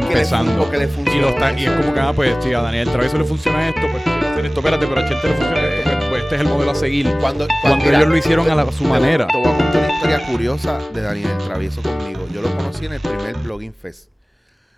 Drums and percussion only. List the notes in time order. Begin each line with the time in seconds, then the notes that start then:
0.02 low conga, high timbale, short guiro
0.17 high conga, high timbale, long guiro
0.31 high conga, high timbale
0.46 high conga, low conga, low timbale, short guiro
0.61 high conga, low timbale, short guiro
0.77 cowbell, high conga, long guiro
1.06 high conga, short guiro
1.22 short guiro
1.36 cowbell, high conga, long guiro
1.66 high conga, low timbale, short guiro
1.82 short guiro
1.96 cowbell, high conga, long guiro
2.26 high conga, short guiro
2.41 short guiro
2.56 cowbell, high conga, long guiro
2.86 high conga, low conga, short guiro
3.01 short guiro
3.16 cowbell, high conga, long guiro
3.46 high conga, short guiro
3.61 short guiro
3.76 cowbell, high conga, long guiro
4.06 high conga, short guiro
4.21 short guiro
4.36 cowbell, high conga, long guiro
4.66 high conga, high timbale, short guiro
4.81 high timbale, short guiro
4.96 cowbell, high conga, high timbale, long guiro
5.25 high conga, low conga, low timbale, short guiro
5.40 low timbale, short guiro
5.56 cowbell, high conga, long guiro
5.85 high conga, short guiro
6.00 short guiro
6.15 cowbell, high conga, long guiro
6.45 high conga, low timbale, short guiro
6.60 short guiro
6.75 cowbell, high conga, long guiro
7.05 high conga, short guiro
7.20 short guiro
7.35 cowbell, high conga, long guiro
7.65 high conga, low conga, low timbale, short guiro
7.80 low conga, short guiro
7.95 cowbell, high conga, long guiro
8.25 high conga, short guiro
8.39 short guiro
8.54 cowbell, high conga, long guiro
8.84 high conga, short guiro
8.99 short guiro
9.44 high conga, high timbale, long guiro
9.59 high conga, high timbale, long guiro
9.74 high conga, high timbale, long guiro
10.04 high conga, high timbale, long guiro
10.34 high conga, high timbale, long guiro
10.64 high conga, high timbale, short guiro
10.79 high timbale, short guiro
10.94 high conga, high timbale, long guiro
11.10 high conga
11.24 high conga, high timbale, short guiro
11.39 high timbale, short guiro
11.55 high conga, high timbale, long guiro
11.84 high conga, high timbale, short guiro
12.00 high timbale, short guiro
12.15 high conga, high timbale, long guiro
12.30 high conga
12.44 high conga, high timbale, short guiro
12.59 high conga, high timbale, short guiro
12.74 high conga, high timbale, long guiro
13.04 high conga, high timbale, short guiro
13.19 high timbale, short guiro
13.34 high conga, high timbale, long guiro